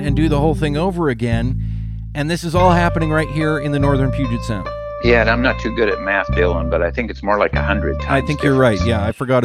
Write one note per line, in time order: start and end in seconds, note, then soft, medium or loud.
0.00 0.88 G3 medium
0.08 1.29 A#1 medium
1.32 2.53 A1 medium
2.56 3.77 G1 medium
2.60 2.98 D5 medium
3.01 3.40 C5 medium
3.41 3.80 D5 medium
3.80 5.01 A1 medium
3.80 4.22 D5 medium
4.24 4.64 C5 medium
4.66 5.05 D5 medium
5.04 6.26 A#1 medium
5.10 5.48 D5 medium
5.50 5.89 C5 medium
5.91 6.30 D5 medium
6.29 7.51 C2 medium
6.29 6.72 D5 medium
7.53 8.75 D2 medium
7.53 7.96 D5 medium
8.00 8.38 C5 medium
8.40 8.80 D5 medium
8.79 9.11 F2 medium
8.79 9.11 D5 medium